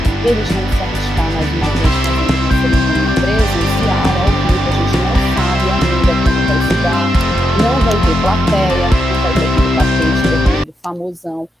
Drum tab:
CC |----------------|x-x-x-x-x-x-x-x-|x-x-x-x-x-x-x-x-|x-x-x-x-x-x-x-x-|
HH |x-x-x-x-x-x-----|----------------|----------------|----------------|
SD |----o----o-oo-oo|----o-------o---|----o-------o---|----o-------o---|
BD |o-----o---o-----|o-----o-o-----o-|------o-o-----o-|------o-o-------|

CC |x-x-x-x-x-x-x-x-|x-x-x-x-x-x-x-x-|
HH |----------------|----------------|
SD |----o-------o---|----o-------o---|
BD |o-----o-o-------|o-----o-o-----o-|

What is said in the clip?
Eles vão se arriscar mais uma vez fazendo uma cerimônia presencial, ao vivo. A gente não sabe ainda como vai se dar. Não vai ter plateia, não vai ter aquele tapete vermelho famosão.